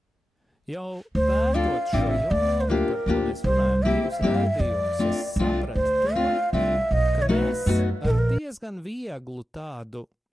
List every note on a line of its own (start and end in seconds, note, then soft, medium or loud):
1.15 1.65 D2 medium
1.15 1.56 C5 medium
1.54 1.75 C4 medium
1.54 1.75 D4 medium
1.54 1.76 F4 soft
1.54 1.76 A4 medium
1.54 1.95 F5 medium
1.93 2.18 A1 medium
1.93 2.14 C4 medium
1.93 2.14 D4 medium
1.93 2.14 F4 soft
1.93 2.14 A4 medium
1.93 2.02 E5 medium
2.01 2.09 F5 medium
2.08 2.32 E5 medium
2.31 2.81 D2 medium
2.31 2.62 D5 loud
2.61 2.71 C5 medium
2.69 2.90 A#3 soft
2.69 2.90 D4 medium
2.69 2.91 F4 soft
2.69 2.91 G4 medium
2.69 3.28 A#4 medium
3.06 3.32 D2 medium
3.06 3.28 A#3 medium
3.06 3.29 D4 soft
3.06 3.29 F4 medium
3.06 3.29 G4 medium
3.44 3.94 C2 medium
3.44 3.84 C5 loud
3.83 4.05 A#3 medium
3.83 4.05 C4 medium
3.83 4.05 E4 medium
3.83 4.05 G4 medium
3.83 4.11 E5 medium
4.11 4.21 F5 medium
4.19 4.46 G2 medium
4.19 4.43 A#3 medium
4.19 4.36 E5 medium
4.23 4.43 C4 medium
4.23 4.43 E4 medium
4.23 4.43 G4 medium
4.35 4.48 F5 medium
4.47 4.62 E5 medium
4.60 5.10 F2 medium
4.60 5.30 D5 medium
4.99 5.19 A3 medium
4.99 5.20 C4 medium
4.99 5.20 D4 soft
4.99 5.20 F4 medium
5.36 5.62 C2 medium
5.36 5.59 A3 medium
5.36 5.59 C4 medium
5.40 5.59 D4 medium
5.40 5.60 F4 medium
5.75 6.26 D2 medium
5.75 6.15 C5 medium
6.14 6.36 A3 soft
6.14 6.36 C4 soft
6.14 6.36 D4 soft
6.14 6.36 F4 medium
6.14 6.52 F5 medium
6.53 6.78 C2 medium
6.53 6.74 A3 medium
6.53 6.74 C4 soft
6.53 6.74 D4 medium
6.53 6.74 F4 medium
6.53 6.94 E5 medium
6.91 7.40 B1 medium
6.91 7.23 D#5 loud
7.22 7.29 C#5 medium
7.29 7.49 A3 medium
7.29 7.50 B3 soft
7.29 7.50 D#4 medium
7.29 7.50 F#4 medium
7.29 7.84 B4 medium
7.66 7.91 F#2 medium
7.66 7.87 A3 medium
7.66 7.88 B3 medium
7.66 7.88 D#4 medium
7.66 7.88 F#4 medium
8.04 8.39 A#1 medium
8.04 8.12 A#4 loud
8.11 8.20 A4 medium
8.18 8.39 A#4 medium